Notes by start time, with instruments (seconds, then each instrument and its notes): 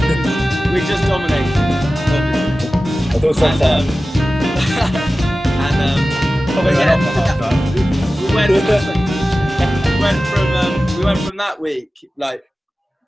0.00 fingered electric bass C2, clean electric guitar D#3 G3 D4 D#4 A#4, trumpet A#4, alto saxophone A#4
0.13 clean electric guitar F3, muted clean electric guitar stroke, low conga
0.24 reed electric piano F3 A#3 D4, clean electric guitar G3 D4 D#4 A#4, trumpet G4, alto saxophone G4, snare, closed hi-hat, high conga, shekere
0.38 fingered electric bass C2, muted clean electric guitar stroke, closed hi-hat
0.50 clean electric guitar D#3, reed electric piano F3 A#3 D4, closed hi-hat, high conga, shekere
0.65 fingered electric bass A#1, clean electric guitar F3, muted clean electric guitar stroke, kick, high conga
0.76 clean electric guitar D#3 G3 D4 D#4 A#4, alto saxophone G4, trumpet G4, muted fingered electric bass stroke, open hi-hat, low conga, shekere
0.91 fingered electric bass A1, muted clean electric guitar stroke
1.02 fingered electric bass G1, clean electric guitar F3, reed electric piano F3 A#3 D4, muted clean electric guitar stroke, kick, closed hi-hat, high conga, shekere
1.18 muted clean electric guitar stroke
1.28 fingered electric bass G1, clean electric guitar A#3 C4 F4 A4, kick, snare, closed hi-hat, shekere
1.43 clean electric guitar F3, snare
1.55 fingered electric bass G1, clean electric guitar D3 A#3 C4 F4, reed electric piano F3 A#3 D4, trumpet F4, alto saxophone F4, kick, closed hi-hat, high conga, shekere
1.70 muted clean electric guitar stroke, snare, high conga
1.81 fingered electric bass D2, clean electric guitar C3, trumpet D#4, alto saxophone D#4, muted clean electric guitar stroke, closed hi-hat, high conga, low conga, shekere
1.96 clean electric guitar C4 F4 A4, closed hi-hat
2.07 fingered electric bass C2, clean electric guitar D3 G3 D4 D#4 A#4, kick, snare, closed hi-hat, high conga, shekere
2.23 muted clean electric guitar stroke
2.33 reed electric piano F3 A#3 D#4, clean electric guitar F3 G3 D#4 A#4, muted clean electric guitar stroke, snare, closed hi-hat, high conga, shekere
2.47 fingered electric bass C2, muted clean electric guitar stroke
2.59 clean electric guitar D#3, closed hi-hat, high conga, shekere
2.73 fingered electric bass A#1, clean electric guitar D3, reed electric piano F3 A#3 D#4, muted clean electric guitar stroke, kick, high conga
2.85 clean electric guitar F3 G3 D#4 A#4, open hi-hat, low conga, shekere
2.99 fingered electric bass A#1, muted clean electric guitar stroke, snare, closed hi-hat
3.10 fingered electric bass G1, muted clean electric guitar stroke, kick, closed hi-hat, shekere
3.25 clean electric guitar G3, muted fingered electric bass stroke, muted clean electric guitar stroke
3.36 fingered electric bass G1, reed electric piano F3 A#3 D4, clean electric guitar A#3 C4 F4 A4, kick, snare, closed hi-hat, shekere
3.51 clean electric guitar F3, snare, closed hi-hat
3.62 fingered electric bass G1, clean electric guitar A#3 C4 F4 A4, kick, snare, closed hi-hat, high conga, shekere
3.76 clean electric guitar D3, muted clean electric guitar stroke, snare
3.88 fingered electric bass D2, reed electric piano F3 A#3 D4, muted clean electric guitar stroke, snare, open hi-hat, high conga, low conga, shekere
4.04 clean electric guitar C4 A4, muted clean electric guitar stroke
4.14 fingered electric bass C2, clean electric guitar D#3 G3 D4 D#4 A#4, reed electric piano F3 A#3 D4, trumpet D#4, kick, closed hi-hat, shekere
4.19 alto saxophone D#4
4.29 clean electric guitar F3, muted clean electric guitar stroke
4.40 reed electric piano F3 A#3 D4, clean electric guitar G3 D4 D#4 A#4, trumpet F4, snare, closed hi-hat, high conga, shekere
4.44 alto saxophone F4
4.55 fingered electric bass C2, muted clean electric guitar stroke, snare, closed hi-hat, high conga
4.66 clean electric guitar D#3, reed electric piano F3 A#3 D4, alto saxophone G4, trumpet G4, closed hi-hat, high conga, shekere
4.81 fingered electric bass A#1, clean electric guitar F3, muted clean electric guitar stroke, kick, high conga
4.92 clean electric guitar D#3 D4 D#4 A#4, trumpet D#4, open hi-hat, low conga, shekere
4.97 alto saxophone D#4
5.07 fingered electric bass A#1, muted clean electric guitar stroke, snare
5.18 fingered electric bass G1, clean electric guitar F3, reed electric piano F3 A#3 D4, trumpet F4, alto saxophone F4, muted clean electric guitar stroke, kick, closed hi-hat, shekere
5.33 muted clean electric guitar stroke
5.45 fingered electric bass G1, clean electric guitar A#3 C4 F4 A4, kick, snare, closed hi-hat, shekere
5.59 clean electric guitar F3, snare
5.70 fingered electric bass G1, clean electric guitar D3 A#3 C4 F4 A4, reed electric piano F3 A#3 D4, trumpet G4, alto saxophone G4, kick, closed hi-hat, high conga, shekere
5.85 muted clean electric guitar stroke, snare
5.96 fingered electric bass D2, clean electric guitar C3, trumpet A#4, alto saxophone A#4, muted clean electric guitar stroke, closed hi-hat, high conga, low conga, shekere
6.10 clean electric guitar C4 F4 A4, snare, closed hi-hat
6.22 fingered electric bass C2, clean electric guitar D3 G3 D#4 A#4, muted clean electric guitar stroke, kick, snare, closed hi-hat, shekere
6.36 muted clean electric guitar stroke, low conga
6.47 clean electric guitar F3 G3 D4 D#4 A#4, reed electric piano F3 A#3 D4, trumpet C5, alto saxophone C5, snare, closed hi-hat, high conga, shekere
6.62 fingered electric bass C2, muted clean electric guitar stroke, high conga
6.74 clean electric guitar D#3, muted fingered electric bass stroke, closed hi-hat, high conga, shekere
6.87 fingered electric bass A#1, reed electric piano F3 A#3 D4, muted clean electric guitar stroke, kick, high conga
6.99 clean electric guitar F3 G3 D4 D#4 A#4, snare, open hi-hat, low conga, shekere
7.14 fingered electric bass A#1, muted clean electric guitar stroke, snare, closed hi-hat
7.25 fingered electric bass G1, muted clean electric guitar stroke, kick, closed hi-hat, shekere
7.39 clean electric guitar G3, muted clean electric guitar stroke, muted fingered electric bass stroke, snare
7.50 fingered electric bass G1, reed electric piano F3 A#3 D4, clean electric guitar A#3 C4 F4 A4, kick, snare, closed hi-hat, shekere
7.65 clean electric guitar F3, closed hi-hat
7.76 fingered electric bass G1, clean electric guitar A#3 C4 A4, kick, closed hi-hat, high conga, shekere
7.91 clean electric guitar D3, muted clean electric guitar stroke, snare, high conga
8.02 fingered electric bass D2, reed electric piano F3 A#3 D4, muted clean electric guitar stroke, open hi-hat, high conga, low conga, shekere
8.17 clean electric guitar C4 F4 A4
8.27 fingered electric bass C2, clean electric guitar D#3 G3 D4 D#4 A#4, reed electric piano F3 A#3 D4, kick, snare, closed hi-hat, high conga, shekere
8.32 alto saxophone A#4, trumpet A#4
8.43 clean electric guitar F3, muted clean electric guitar stroke
8.53 reed electric piano F3 A#3 D4, clean electric guitar D4 D#4 A#4, muted clean electric guitar stroke, snare, closed hi-hat, high conga, shekere
8.58 trumpet G4, alto saxophone G4
8.69 fingered electric bass C2, snare, closed hi-hat
8.80 clean electric guitar D#3, reed electric piano F3 A#3 D4, muted fingered electric bass stroke, closed hi-hat, high conga, shekere
8.94 fingered electric bass A#1, clean electric guitar F3, muted clean electric guitar stroke, kick, high conga
9.06 clean electric guitar D#3 G3 D4 D#4 A#4, trumpet G4, alto saxophone G4, open hi-hat, low conga, shekere
9.22 fingered electric bass A#1, muted clean electric guitar stroke
9.32 fingered electric bass G1, reed electric piano F3 A#3 D4, clean electric guitar F3, muted clean electric guitar stroke, kick, closed hi-hat, shekere
9.47 muted clean electric guitar stroke, muted fingered electric bass stroke, snare
9.58 fingered electric bass G1, clean electric guitar A#3 C4 F4 A4, kick, snare, closed hi-hat, shekere
9.73 clean electric guitar F3, snare
9.84 fingered electric bass G1, clean electric guitar D3 A#3 C4 F4 A4, reed electric piano F3 A#3 D4, alto saxophone A#4, trumpet A#4, kick, snare, closed hi-hat, high conga, shekere
9.99 muted clean electric guitar stroke, snare, high conga
10.10 fingered electric bass D2, clean electric guitar C3, alto saxophone C5, trumpet C5, muted clean electric guitar stroke, snare, closed hi-hat, high conga, low conga, shekere
10.25 clean electric guitar F4 A4, closed hi-hat
10.36 fingered electric bass C2, clean electric guitar D3 G3 D4 D#4 A#4, kick, closed hi-hat, shekere
10.51 muted clean electric guitar stroke, low conga
10.61 clean electric guitar F3 G3 D4 D#4 A#4, reed electric piano F3 A#3 D4, snare, closed hi-hat, high conga, shekere
10.77 fingered electric bass C2, muted clean electric guitar stroke, high conga
10.88 clean electric guitar D#3, closed hi-hat, high conga, shekere
11.02 fingered electric bass A#1, clean electric guitar D3, reed electric piano F3 A#3 D4, muted clean electric guitar stroke, kick, high conga
11.14 clean electric guitar F3 G3 D4 D#4 A#4, muted fingered electric bass stroke, open hi-hat, low conga, shekere